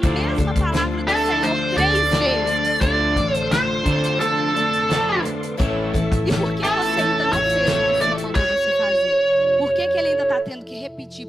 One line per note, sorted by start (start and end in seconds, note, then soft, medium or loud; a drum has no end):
0.02 0.35 D2 medium
0.02 0.36 D3 medium
0.02 0.38 D3 medium
0.02 0.38 F3 medium
0.02 0.36 A3 medium
0.02 0.39 C4 medium
0.02 0.36 D4 medium
0.02 0.38 D4 medium
0.02 8.33 A4 medium
0.02 0.36 A4 medium
0.02 5.55 F5 medium
0.02 5.55 C6 medium
0.02 5.55 D6 medium
0.02 kick loud
0.02 closed hi-hat medium
0.37 0.54 D2 medium
0.37 0.69 D3 medium
0.37 0.69 A3 medium
0.37 0.72 C4 soft
0.37 0.73 D4 medium
0.37 0.72 A4 medium
0.37 kick medium
0.37 closed hi-hat medium
0.56 1.73 D2 medium
0.56 kick medium
0.56 closed hi-hat medium
0.72 1.04 D3 medium
0.72 1.07 F3 medium
0.72 1.04 A3 medium
0.72 1.08 C4 medium
0.72 1.07 D4 medium
0.72 1.06 A4 medium
0.72 snare medium
0.72 closed hi-hat medium
1.07 1.40 D3 medium
1.07 1.40 A3 medium
1.07 1.41 C4 soft
1.07 1.42 D4 soft
1.07 1.40 D4 medium
1.07 1.42 A4 soft
1.07 1.43 A4 medium
1.07 closed hi-hat medium
1.26 closed hi-hat medium
1.41 1.76 D3 medium
1.41 1.74 D3 medium
1.41 1.77 F3 medium
1.41 1.74 A3 medium
1.41 1.77 C4 medium
1.41 1.77 D4 medium
1.41 1.76 A4 medium
1.41 1.77 C5 medium
1.41 closed hi-hat medium
1.77 2.77 D2 medium
1.77 2.08 D3 medium
1.77 2.09 A3 medium
1.77 2.11 C4 soft
1.77 2.12 D4 soft
1.77 2.12 A4 medium
1.77 2.80 D5 medium
1.77 closed hi-hat medium
1.95 closed hi-hat medium
2.11 2.44 D3 medium
2.11 2.46 F3 medium
2.11 2.44 A3 medium
2.11 2.46 C4 medium
2.11 2.44 D4 medium
2.11 2.46 D4 medium
2.11 2.45 A4 medium
2.11 snare loud
2.11 closed hi-hat medium
2.46 2.78 D3 medium
2.46 2.78 A3 medium
2.46 2.80 C4 soft
2.46 2.81 D4 soft
2.46 2.81 A4 soft
2.46 closed hi-hat medium
2.65 closed hi-hat medium
2.80 3.13 D2 medium
2.80 3.13 D3 medium
2.80 3.16 D3 medium
2.80 3.16 F3 medium
2.80 3.13 A3 medium
2.80 3.16 C4 medium
2.80 3.14 D4 medium
2.80 3.17 D4 medium
2.80 3.15 A4 medium
2.80 3.34 D5 loud
2.80 kick loud
2.80 closed hi-hat medium
3.16 3.82 A1 medium
3.16 3.47 D3 medium
3.16 3.47 A3 medium
3.16 3.50 C4 soft
3.16 3.51 D4 soft
3.16 3.51 A4 medium
3.16 kick medium
3.16 closed hi-hat medium
3.34 3.52 C5 loud
3.34 closed hi-hat medium
3.50 3.81 D3 medium
3.50 3.86 F3 medium
3.50 3.82 A3 medium
3.50 3.86 C4 medium
3.50 3.85 D4 medium
3.50 3.84 A4 medium
3.50 4.20 C5 medium
3.50 snare loud
3.50 closed hi-hat medium
3.84 4.17 D3 medium
3.84 5.20 D3 medium
3.84 4.17 A3 medium
3.84 4.20 C4 soft
3.84 4.18 D4 medium
3.84 4.20 D4 soft
3.84 4.20 A4 soft
3.84 kick medium
3.84 closed hi-hat medium
4.04 closed hi-hat medium
4.19 4.51 D3 medium
4.19 4.55 D3 medium
4.19 4.55 F3 medium
4.19 4.51 A3 medium
4.19 4.55 C4 medium
4.19 4.55 D4 medium
4.19 5.20 A4 medium
4.19 4.53 A4 medium
4.19 closed hi-hat medium
4.54 4.86 D3 medium
4.54 4.86 A3 medium
4.54 4.88 C4 soft
4.54 4.89 D4 soft
4.54 4.89 A4 soft
4.54 closed hi-hat medium
4.73 closed hi-hat medium
4.88 5.22 D3 medium
4.88 5.24 F3 medium
4.88 5.22 A3 medium
4.88 5.24 C4 medium
4.88 5.22 D4 medium
4.88 5.23 D4 medium
4.88 5.22 A4 medium
4.88 snare loud
4.88 closed hi-hat medium
5.23 5.55 D3 medium
5.23 5.55 A3 medium
5.23 5.58 C4 soft
5.23 5.58 D4 medium
5.23 5.58 A4 medium
5.23 closed hi-hat medium
5.43 closed hi-hat medium
5.57 5.91 A1 loud
5.57 5.93 A2 medium
5.57 5.92 A2 medium
5.57 5.93 E3 medium
5.57 5.92 E3 medium
5.57 5.93 A3 medium
5.57 5.92 A3 medium
5.57 5.93 C#4 medium
5.57 5.93 E4 medium
5.57 5.92 A4 medium
5.57 8.34 E5 medium
5.57 8.34 C#6 medium
5.57 8.34 E6 medium
5.57 kick loud
5.57 closed hi-hat medium
5.93 6.10 A1 medium
5.93 6.25 A2 medium
5.93 6.25 E3 medium
5.93 6.26 A3 soft
5.93 6.27 C#4 medium
5.93 6.28 E4 medium
5.93 6.28 A4 medium
5.93 kick medium
5.93 closed hi-hat medium
6.12 7.29 A1 medium
6.12 kick medium
6.12 closed hi-hat medium
6.27 6.59 A2 medium
6.27 6.60 E3 medium
6.27 6.62 A3 medium
6.27 6.62 C#4 medium
6.27 6.61 E4 medium
6.27 6.60 A4 medium
6.27 snare loud
6.27 closed hi-hat medium
6.62 6.96 A2 medium
6.62 6.96 E3 medium
6.62 6.96 A3 soft
6.62 6.96 A3 medium
6.62 6.96 C#4 soft
6.62 6.97 E4 soft
6.62 6.97 A4 soft
6.62 7.32 A4 medium
6.62 closed hi-hat medium
6.82 closed hi-hat medium
6.97 7.32 A2 medium
6.97 7.29 A2 medium
6.97 7.32 E3 medium
6.97 7.29 E3 medium
6.97 7.32 A3 medium
6.97 7.32 C#4 medium
6.97 7.31 E4 medium
6.97 7.30 A4 medium
6.97 closed hi-hat medium
7.31 8.33 A1 medium
7.31 7.63 A2 medium
7.31 7.64 E3 medium
7.31 7.64 A3 soft
7.31 7.65 C#4 soft
7.31 7.66 E4 medium
7.31 7.66 A4 medium
7.31 8.01 C#5 medium
7.31 closed hi-hat medium
7.50 closed hi-hat medium
7.65 7.99 A2 medium
7.65 7.99 E3 medium
7.65 8.01 A3 medium
7.65 8.00 A3 loud
7.65 8.01 C#4 medium
7.65 8.00 E4 medium
7.65 7.99 A4 medium
7.65 snare loud
7.65 closed hi-hat medium
8.00 8.32 A2 medium
8.00 8.33 E3 medium
8.00 8.37 A3 soft
8.00 8.36 E4 soft
8.00 8.36 A4 medium
8.00 8.11 D5 medium
8.00 closed hi-hat medium
8.18 closed hi-hat medium
8.35 10.39 C#5 medium
8.35 kick loud
8.35 crash medium